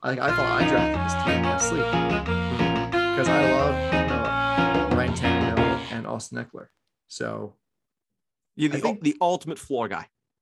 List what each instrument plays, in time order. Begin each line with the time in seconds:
0.27 fingered electric bass A#1, saxophone section F4, high timbale, long guiro
0.60 clean electric guitar C#4 F4 A#4, saxophone section D#4, high conga, high timbale, short guiro
0.77 fingered electric bass C#2, high conga, high timbale, short guiro
0.94 fingered electric bass F2, saxophone section C#4, high timbale, long guiro
1.26 fingered electric bass F2, clean electric guitar C#4 F4 A#4, saxophone section D#4, high conga, high timbale, low timbale, short guiro
1.43 saxophone section C#4, high timbale, short guiro
1.60 fingered electric bass A#1, saxophone section A#3, high timbale, long guiro
1.76 saxophone section A#3
1.92 clean electric guitar C#4 F4 G#4, high conga, high timbale, short guiro
2.10 fingered electric bass C#2, saxophone section G#3, high conga, high timbale, short guiro
2.26 fingered electric bass F2, saxophone section A#3, high timbale, long guiro
2.59 fingered electric bass A#1, clean electric guitar C#4 F4 A#4, high conga, high timbale, low timbale, short guiro
2.76 high timbale, short guiro
2.92 fingered electric bass G#1, saxophone section F4, high timbale, long guiro
3.25 clean electric guitar C4 D#4 G#4, saxophone section D#4, high conga, high timbale, short guiro
3.42 fingered electric bass C2, high conga, high timbale, short guiro
3.58 fingered electric bass D#2, saxophone section C4, high timbale, long guiro
3.91 fingered electric bass D#2, clean electric guitar C4 D#4 G#4, saxophone section D#4, high conga, high timbale, low timbale, short guiro
4.08 saxophone section C#4, high timbale, short guiro
4.25 fingered electric bass A#1, high timbale, long guiro
4.57 clean electric guitar C#4 F4 A#4, high conga, high timbale, short guiro
4.74 fingered electric bass C#2, high conga, high timbale, short guiro
4.91 fingered electric bass F2, low conga, high timbale, long guiro
5.08 low conga, low timbale
5.24 fingered electric bass F2, clean electric guitar C#4 F4 A#4, short guiro
5.41 low conga, low timbale, short guiro
5.57 fingered electric bass A#1, saxophone section A#3, clean electric guitar C#4 F4 A#4, low conga, low timbale, long guiro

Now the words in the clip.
Like I thought I drafted this team in my sleep Mm-hmm. because I love you know Ryan Tannehill and Austin Ekeler. So You're the, I think- the ultimate floor guy.